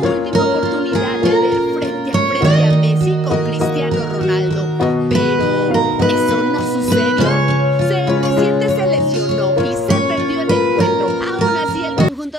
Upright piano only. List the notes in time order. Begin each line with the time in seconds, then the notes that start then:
0.02 A#3 F4 C#5
0.91 A#3 F4 A#4
1.21 A#3 F4 C#5
2.40 A#3 F#4 D#5
3.30 A#3 F#4 D#5
3.60 A#3 F#4 D#5
4.79 B3 F#4 D#5
5.68 B3 F#4 F5
5.99 B3 F#4 D#5
7.18 G#3 F4 C#5
8.07 G#3 F4 C#5
8.36 G#3 F4 G#4
9.56 A#3 F4 C#5
10.47 A#3 F4 A#4
10.77 A#3 F4 C#5
11.96 A#3 F#4 D#5